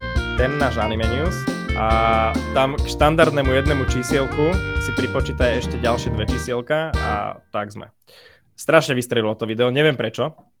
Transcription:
Already playing: A#1 C5
0.15 A#1 A#3 D#4 F4 A#4, kick, closed hi-hat, tambourine
0.38 D#3 G4, kick, snare, closed hi-hat
0.50 snare
0.60 D#2 A#3 D#4 F4, snare, closed hi-hat, tambourine
0.67 G4
0.81 D#4, closed hi-hat
0.93 F2
1.02 F2 A3 C4 D#4 F4 C5, kick, closed hi-hat, tambourine
1.25 C3 G4, kick, closed hi-hat
1.47 F3 G3 C4 D#4 F4 C5, snare, closed hi-hat, tambourine
1.53 A3
1.68 C2 A4, kick, closed hi-hat
1.89 C2 A3 C4 D#4 F4 A4 C5, kick, closed hi-hat, tambourine
2.12 D#2 C4 A4, closed hi-hat
2.34 A3 C4 D#4 F4 C5, snare, closed hi-hat, tambourine
2.56 A1, closed hi-hat
2.78 A#1 C#4 F4 A#4, kick, closed hi-hat, tambourine
2.84 D4
3.00 A#1, kick, closed hi-hat
3.21 A#2 D4 F4 A#4, snare, closed hi-hat, tambourine
3.44 F2 G4, kick, closed hi-hat
3.65 F2 D4 F4 G4 A#4, kick, closed hi-hat, tambourine
3.88 A#2 F4, kick, snare, closed hi-hat
4.09 A#1 D4 F4 A#4, snare, closed hi-hat, tambourine
4.30 F#1 G#4, closed hi-hat
4.52 G1 D4 G4 A#4, kick, closed hi-hat, tambourine
4.75 G1, kick, closed hi-hat
4.97 G2 D4 G4 A#4, snare, closed hi-hat, tambourine
5.20 D2, kick, closed hi-hat
5.40 D#2 D4 D#4 G4 A#4, kick, snare, tambourine
5.53 snare
5.63 D#2 A#3 G4, high tom
5.73 high tom
5.83 G3 D#4 G4 A#4, mid tom, tambourine
5.96 mid tom
6.06 D2, floor tom
6.17 floor tom
6.28 D#2 G3 A#3 D#4 G4 A#4, kick, snare, tambourine
6.93 D#2 G3 A#3 D#4 G4 A#4, kick, crash, tambourine

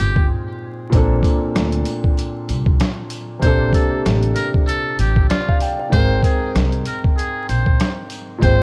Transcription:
Already playing: A#2 G#3 C4 C5 G5
0.00 G1 G4, sleigh bells
0.16 kick
0.90 A#1 A#2 A#3 C4, kick, closed hi-hat, sleigh bells
0.95 D4 A4
1.23 kick, closed hi-hat, sleigh bells
1.55 D2, cross-stick, snare, closed hi-hat, sleigh bells
1.73 closed hi-hat
1.86 closed hi-hat, sleigh bells
2.04 kick
2.18 closed hi-hat, sleigh bells
2.49 C2, closed hi-hat, sleigh bells
2.66 kick
2.80 cross-stick, snare, closed hi-hat, sleigh bells
3.10 closed hi-hat, sleigh bells
3.39 A#1 C3 A#3 C4 C5, kick, closed hi-hat, sleigh bells
3.45 D4 A4
3.73 A4, kick, closed hi-hat, sleigh bells
4.05 A1, cross-stick, snare, closed hi-hat, sleigh bells
4.22 closed hi-hat
4.35 A#4, closed hi-hat, sleigh bells
4.54 kick
4.67 A4, closed hi-hat, sleigh bells
4.99 A1 G4, closed hi-hat, sleigh bells
5.16 kick
5.29 F4 D5, cross-stick, snare, closed hi-hat, sleigh bells
5.48 F5, kick
5.60 G5, closed hi-hat, sleigh bells
5.79 F5
5.89 G#1 G#2 G#3 C4 C5, kick, closed hi-hat, sleigh bells
5.95 A#4 G5
6.23 G#4, kick, closed hi-hat, sleigh bells
6.55 C2, cross-stick, snare, closed hi-hat, sleigh bells
6.72 closed hi-hat
6.86 A#4, closed hi-hat, sleigh bells
7.04 kick
7.17 G#4, closed hi-hat, sleigh bells
7.49 A#1 C5, closed hi-hat, sleigh bells
7.66 kick
7.80 cross-stick, snare, closed hi-hat, sleigh bells
8.10 closed hi-hat, sleigh bells
8.38 A#2 G#3 C4 C5
8.42 G#1 C5 G5, kick, closed hi-hat, sleigh bells

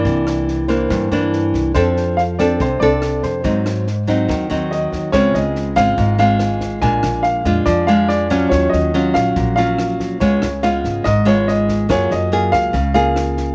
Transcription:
Already playing: E3 A#3 D4 D5
0.05 C2 C3, kick, snare
0.27 cross-stick, snare
0.48 snare
0.68 E3 A#3 D4 C5, kick, snare
0.90 G2, kick, cross-stick, snare
1.11 G2 E3 A#3 D4, snare
1.33 snare
1.54 C2, kick, snare
1.74 F2 F3 C4 D4 A4 C5, kick, cross-stick, snare
1.97 snare
2.17 F5, snare
2.39 C4 D4 A4 D5, kick, cross-stick, snare
2.60 C2 C3 C5, kick, snare
2.80 C2 C4 D4 A4 D5, snare
3.02 cross-stick, snare
3.23 F2 C5, kick, snare
3.44 G#2 F#3 C4 D#4, kick, snare
3.66 cross-stick, snare
3.87 snare
4.07 F#3 C4 D#4, kick, snare
4.29 D#2 D#3, kick, cross-stick, snare
4.50 D#2 F#3 C4 D#4, snare
4.71 D#5, snare
4.92 D#2, kick, snare
5.12 C#2 C#3 G#3 C4 F4 C#5, kick, cross-stick, snare
5.34 C#2 D#5, snare
5.55 snare
5.76 G#1 G#3 C4 F4 F5, kick, cross-stick, snare
5.97 G#1 G#2, kick, snare
6.18 G#3 C4 F4 F5, snare
6.39 cross-stick, snare
6.61 kick, snare
6.82 A#1 A#2 G#3 D4 F4 G#5, kick, snare
7.03 A#1, cross-stick, snare
7.23 F5, snare
7.45 F2 G#3 D4 F4, kick, snare
7.66 F2 F3 D5, kick, cross-stick, snare
7.87 G#3 D4 F4 F5, snare
8.08 D5, snare
8.30 F#3 C#4 F4, kick, snare
8.49 D#2 D#3 C#5, kick, cross-stick, snare
8.70 D#2 D#5, snare
8.94 F#3 C#4 F4, snare
9.14 A#1 F5, kick, cross-stick, snare
9.36 A#1 A#2, kick, snare
9.56 F#3 C#4 F4 F5, snare
9.78 cross-stick, snare
10.00 kick, snare
10.20 C#2 C#3 G#3 B3 F4 C#5, kick, snare
10.42 C#2, cross-stick, snare
10.63 G#3 B3 F4 F5, snare
10.84 G#1, kick, snare
11.04 G#1 G#2 D#5, kick, cross-stick, snare
11.25 G#3 B3 F4 C#5, snare
11.48 D#5, snare
11.69 kick, snare
11.89 F#2 F#3 A#3 F4 G#4 C#5, kick, cross-stick, snare
12.11 F#2 D#5, snare
12.32 A#3 F4 G#4, snare
12.52 C#2 F5, kick, cross-stick, snare
12.73 C#2 C#3, kick, snare
12.94 A#3 F4 G#4 F5, snare
13.16 cross-stick, snare
13.37 kick, snare

